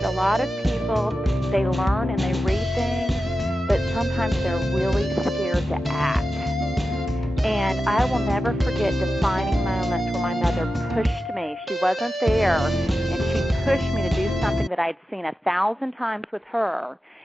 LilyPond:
<<
  \new Staff \with { instrumentName = "Lead electric guitar" } { \time 4/4 \key f \major \tempo 4 = 98 d''2~ d''8 r4. | e''2 c''4 c''4 | d''4 r8 e''8 f''4. r8 | e''4. r8 c''16 c''8. e''16 g''16 f''8~ |
f''2. c''8 d''8~ | d''4 c''4 e''4 e''4 | }
  \new Staff \with { instrumentName = "Upright piano" } { \time 4/4 \key f \major << { r2. c'''16 a''16 g''8 | r1 | r1 | r1 |
r1 | r1 | } \\ { <bes d' f' d''>16 r16 <bes d' f' f''>8. <bes d' f' d''>8 <bes d' f' a'>16 <c' e' g' d''>8 <c' e' g' d''>8. <c' e' g' e''>8. | <c' f' a' e''>8 <c' f' a' e''>8. <c' f' a' e''>8. <c' f' a' e''>8. <c' f' a' e''>8 <c' f' a' e''>8. | <c' f' a' d''>8 <c' f' a' c''>8. <c' f' a' d''>8. <c' f' a' d''>8. <c' f' a' d''>8 <c' f' a' f''>8. | <c' e' g' d''>8 <c' e' g' d''>8. <c' e' g' d''>8. <c' e' g' d''>8. <c' e' g' d''>8 <c' e' g' d''>16 <bes d' f' d''>8~ |
<bes d' f' d''>16 r16 <bes d' f' a''>8. <bes d' f' f''>8. r2 | <f a c' e' c''>8. <f a c' e' d''>8. <f a c' e' g'>8. <f a c' e' c''>8. r16 <a c' e' f' c''>8. | } >> }
  \new Staff \with { instrumentName = "Upright piano" } { \clef bass \time 4/4 \key f \major bes,4 r4 c4. r8 | r1 | d4. r2 r8 | c4. r2 bes,8~ |
bes,4 r2. | r1 | }
  \new Staff \with { instrumentName = "Clean electric guitar" } { \time 4/4 \key f \major r1 | r1 | r1 | <g c' d' g'>4~ <g c' d' g'>16 <g c' d' g'>8 <c e g c' d' g'>8. <g c' d' g'>8. <c e g c' d' g'>16 <bes, d f bes d' bes'>8~ |
<bes, d f bes d' bes'>4~ <bes, d f bes d' bes'>16 <f bes d' bes'>8 <bes, d f bes d' bes'>16 r2 | <f c' e' a'>8 <f c' e' a'>4 <f c' e' a'>4 <f c' e' a'>8 <f c' e' a'>8 <f c' e' a'>8 | }
  \new Staff \with { instrumentName = "Fingered electric bass" } { \clef bass \time 4/4 \key f \major bes,,4 bes,,8 bes,8 c,8 c,8 c,8 c,8 | f,,4 f,,8 f,8 f,,8 f,,8 f,,8 c,8 | d,4 d,8 d8 d,8 d,8 d,8 bes,,8 | c,4 c,8 c8 c,8 c,8 c,8 bes,,8~ |
bes,,4 bes,,8 bes,8 r2 | f,,8 f,,8 f,,8 e,,8 f,,8 f,,8 f,,8 c,8 | }
  \new DrumStaff \with { instrumentName = "Drums" } \drummode { \time 4/4 hh8 hh8 <hh bd sn>8 <hh tomfh>16 tomfh16 <bd sn>16 sn8 sn16 bd8 sn16 sn16 | <cymc bd>8 hh16 hh16 <hh bd sn>8 <hh tomfh>8 <hh bd>16 sn16 hh8 <hh bd sn>8 <hh tomfh>16 tomfh16 | <hh bd>8 hh8 <hh bd sn>8 <hh tomfh>16 tomfh16 <hh bd>16 sn16 hh8 <hh bd sn>8 <hh tomfh>16 tomfh16 | <hh bd>8 hh16 hh16 <hh bd sn>16 hh16 <hh tomfh>16 tomfh16 <hh bd>16 sn16 hh8 <hh bd sn>8 <hh bd tomfh>16 tomfh16 |
hh8 hh8 <hh bd sn>8 <hh tomfh>16 tomfh16 <cymc bd>4 r4 | <cymc bd>8 <hho hhp>16 hho16 <hho hhp bd sn>16 <hho hhp>16 <hho hhp tomfh>16 <hhp tomfh>16 <hho hhp bd>8 <hho hhp>8 <hho hhp bd sn>8 <hho hhp tomfh>16 tomfh16 | }
>>